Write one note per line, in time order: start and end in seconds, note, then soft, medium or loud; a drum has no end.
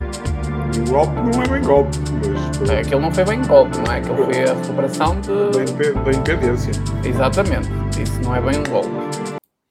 0.00 0.23 D3 medium
0.00 0.23 G3 medium
0.00 0.23 A#3 medium
0.00 0.24 F4 medium
0.13 shaker medium
0.25 1.16 D2 medium
0.25 5.02 C3 medium
0.25 5.02 F3 medium
0.25 2.64 A3 medium
0.25 5.02 D4 medium
0.25 kick loud
0.25 shaker soft
0.43 shaker soft
0.73 shaker medium
0.86 shaker medium
1.03 shaker soft
1.15 1.39 C2 medium
1.15 1.28 F3 medium
1.15 1.28 C4 medium
1.15 1.29 D4 medium
1.15 1.29 E4 medium
1.15 1.29 A4 medium
1.32 1.58 F3 medium
1.32 1.58 C4 medium
1.32 1.59 D4 medium
1.32 1.59 E4 medium
1.32 1.59 A4 medium
1.32 shaker medium
1.45 1.69 E2 medium
1.45 finger snap medium
1.45 kick loud
1.45 shaker soft
1.61 1.69 F3 medium
1.61 1.69 C4 medium
1.61 1.69 D4 medium
1.61 1.70 E4 medium
1.61 1.70 A4 medium
1.61 shaker soft
1.75 3.55 D2 medium
1.93 shaker medium
2.06 shaker soft
2.23 shaker soft
2.34 2.49 F3 medium
2.34 2.49 C4 medium
2.34 2.50 D4 medium
2.34 2.50 E4 medium
2.34 2.50 C5 medium
2.53 shaker medium
2.65 5.03 G3 medium
2.65 kick loud
2.65 shaker medium
2.83 shaker soft
3.14 shaker medium
3.26 shaker medium
3.43 shaker soft
3.54 3.79 C2 medium
3.54 3.64 F3 medium
3.54 3.64 C4 medium
3.54 3.64 D4 medium
3.54 3.65 E4 medium
3.54 3.65 A4 medium
3.70 4.11 F3 medium
3.70 4.12 C4 medium
3.70 4.12 D4 medium
3.70 4.12 E4 medium
3.70 4.12 A4 medium
3.70 shaker medium
3.85 finger snap medium
3.85 kick loud
3.85 shaker soft
4.03 shaker soft
4.12 5.03 F3 medium
4.12 5.03 C4 medium
4.12 5.04 D4 medium
4.12 5.04 E4 medium
4.17 5.05 A4 medium
4.33 shaker medium
4.46 shaker medium
4.63 shaker soft
4.93 shaker medium
5.05 7.43 C3 medium
5.05 9.38 G3 medium
5.05 7.43 A3 medium
5.05 7.44 E4 medium
5.05 kick medium
5.05 shaker soft
5.23 shaker soft
5.53 shaker medium
5.66 shaker soft
5.83 shaker soft
5.94 6.18 A1 medium
5.94 6.08 G3 medium
5.94 6.08 A3 medium
5.94 6.08 C4 medium
5.94 6.09 E4 medium
5.94 6.09 A4 medium
6.11 6.38 G3 medium
6.11 6.38 A3 medium
6.11 6.38 C4 medium
6.11 6.39 E4 medium
6.11 6.39 A4 medium
6.11 shaker medium
6.25 7.40 G1 medium
6.25 finger snap medium
6.25 kick loud
6.25 shaker soft
6.41 6.49 G3 medium
6.41 6.49 A3 medium
6.41 6.49 C4 medium
6.41 6.50 E4 medium
6.41 6.50 A4 medium
6.41 shaker soft
6.73 shaker medium
6.86 shaker soft
7.03 shaker soft
7.14 7.29 G3 medium
7.14 7.30 A3 medium
7.14 7.30 C4 medium
7.14 7.30 E4 medium
7.14 7.30 C5 medium
7.33 shaker medium
7.45 8.35 G1 medium
7.45 9.38 D3 medium
7.45 9.38 A#3 medium
7.45 9.38 F4 medium
7.45 kick loud
7.45 shaker soft
7.63 shaker soft
7.92 shaker medium
8.05 shaker medium
8.23 shaker soft
8.34 8.59 F1 medium
8.34 8.44 G3 medium
8.34 8.44 A#3 medium
8.34 8.45 D4 medium
8.34 8.45 F4 medium
8.34 8.45 A4 medium
8.52 8.92 G3 medium
8.52 8.92 A#3 medium
8.52 8.93 D4 medium
8.52 8.93 F4 medium
8.52 8.93 A4 medium
8.52 shaker medium
8.65 finger snap medium
8.65 swell medium
8.65 shaker soft
8.82 shaker soft
8.94 9.38 G3 medium
8.94 9.38 A#3 medium
8.94 9.38 D4 medium
8.94 9.38 F4 medium
8.98 9.38 A4 medium
9.12 shaker medium
9.26 shaker soft